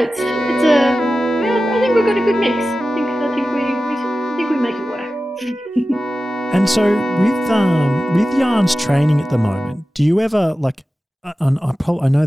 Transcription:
Already playing: A#4
0.17 D2 B3 F#4 B5
0.37 B4
0.57 D5
0.79 F#5
0.99 E2 C#4 E4
1.21 E4
1.42 A3 G4 A5
1.66 B4
1.86 F#2 A#3 E4 F#4 A#5
2.10 F#4
2.33 E4 A#4
2.56 C#5
2.79 B2 B3 D4 B5
3.04 F#4
3.30 B4
3.55 D5
3.80 B4
4.04 F#4
4.31 D4
4.58 F#4
4.84 B4
5.11 D5
5.38 B4
5.66 F#4
5.92 B2 B3 D4 F#4 B5

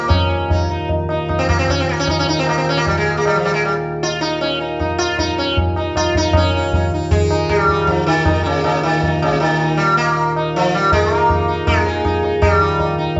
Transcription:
Already playing: A#3
0.01 tabla te
0.08 D#2 A#2 C#4, tabla na, tabla ge
0.50 D#4, tabla tin, tabla ge
0.70 D#4
0.89 tabla tin, tabla ge
1.09 D#4, tabla na
1.28 D#4, tabla na, tabla ge
1.39 C4
1.49 A#3, tabla ge
1.59 C4
1.68 C#4, tabla tin, tabla ge
1.80 C4
1.89 A#3
2.00 C#4
2.07 D#4, tabla na, tabla ge
2.19 C#4
2.27 D#4, tabla te
2.39 C4
2.47 A#3, tabla na
2.58 C4
2.69 C#4
2.77 A#3
2.86 G3, tabla tin, tabla ge
2.97 G#3
3.06 tabla na
3.17 A#3
3.25 G3, tabla na
3.36 F3
3.45 G3
3.54 G#3
3.64 G3, tabla tin
4.03 F4, tabla tin
4.21 D#4, tabla na
4.41 C#4, tabla tin
4.61 D#4
4.80 D#4, tabla na, tabla ge
4.98 F4
5.19 D#4, tabla tin, tabla ge
5.38 C#4
5.57 tabla tin, tabla ge
5.76 D#4, tabla na
5.96 F4, tabla na, tabla ge
6.15 D#4, tabla ge
6.33 D#2 A#2 C#4 D#4, tabla na, tabla ge
6.55 D#4
6.73 D#4, tabla tin, tabla ge
6.94 D#4
7.11 G#3, tabla tin, tabla ge
7.31 D#4, tabla na
7.49 G3, tabla na, tabla ge
7.68 D#4, tabla ge
7.87 F3, tabla tin, tabla ge
8.06 D#3
8.25 D#4, tabla na, tabla ge
8.43 C#3 D#3
8.64 C#3, tabla na
8.83 D#3
9.03 D#4, tabla tin, tabla ge
9.22 C#3, tabla na
9.31 tabla ke
9.40 D#3, tabla na
9.61 D#4
9.77 G3, tabla tin
9.97 A#3, tabla na
10.17 tabla tin
10.36 D#4, tabla na
10.55 F3, tabla tin
10.75 G3
10.92 G#3, tabla na, tabla ge
11.12 D#4
11.16 A#3
11.30 D#4, tabla tin, tabla ge
11.48 D#4
11.67 G#3, tabla na, tabla ge
11.86 D#4, tabla te
12.05 D#4, tabla na, tabla ge
12.23 D#4, tabla te
12.42 D#2 A#2 G3, tabla na, tabla ge
12.60 D#4
12.80 D#4, tabla tin, tabla ge
12.98 D#4
13.16 tabla tin, tabla ge

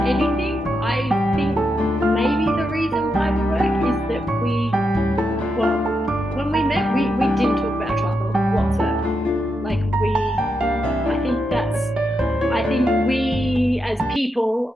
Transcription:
Already playing: C2 C3 E3 G3 G4
0.00 G3 D4 E4 G5
0.20 E3 G3 D4 E4 D5 D6
0.65 A1 C#5 C#6
0.88 muted nylon-string guitar stroke
1.10 G3 G4 G5
1.32 D2 E3 G3 C#4 E4
1.55 G3 A3 C#4 E4 A4 A5
1.78 D3 A3 D4 F4
2.00 A3 D4 F4 F5 F6
2.24 A3 A4 A5
2.46 G1 D4 D5 D6
2.69 muted nylon-string guitar stroke
2.92 A#3 A#4 A#5
3.13 C2 G3 A#3 D4 G4 G5
3.36 G3 A#3 D4 G4
3.58 C3 E3 G3 D4 E4 G4 G5
3.81 E3 G3 D4 E4 D5 D6
4.27 A1 C#5 C#6
4.49 muted nylon-string guitar stroke
4.73 G3 G4 G5
4.94 D2 E3 G3 C#4 E4
5.17 G3 A3 C#4 E4 A4 A5
5.40 D3 A3 D4 F4
5.62 A3 D4 F4 F5 F6
5.85 A3 A4 A5
6.08 G1 D4 D5 D6
6.31 muted nylon-string guitar stroke
6.53 A#3 A#4 A#5
6.76 C2 G3 A#3 D4 G4 G5
6.98 G3 A#3 D4 G4
7.21 C3 E3 G3 D4 E4 G4 G5
7.43 E3 G3 D4 E4 D5 D6
7.89 A1 C#5 C#6
8.12 muted nylon-string guitar stroke
8.34 G3 G4 G5
8.56 D2 E3 G3 C#4 E4
8.79 G3 A3 C#4 E4 A4 A5
9.02 D3 A3 D4 F4
9.25 A3 D4 F4
9.70 G1
9.93 A#5, muted nylon-string guitar stroke
10.15 A5
10.38 C2 G3 A#3 D4 G4 G5
10.60 G3 A#3 D4 G4 F5
10.83 C3 E3 G3 D4 E4 E5
11.05 E3 G3 D4 E4 D5
11.29 C5
11.51 A1 D5
11.74 C#5, muted nylon-string guitar stroke
11.96 D5
12.19 D2 E3 G3 C#4 E4 C5
12.41 G3 C#4 E4 C#5
12.64 D3 A3 D4 F4 D5
12.87 A3 D4 F4 F5
13.32 G1
13.55 muted nylon-string guitar stroke
14.00 C2 G3 A#3 D4 G4 A5

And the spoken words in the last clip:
anything i think maybe the reason why we work is that we well when we met we we didn't talk about triathlon whatsoever. Like we i think that's i think we as people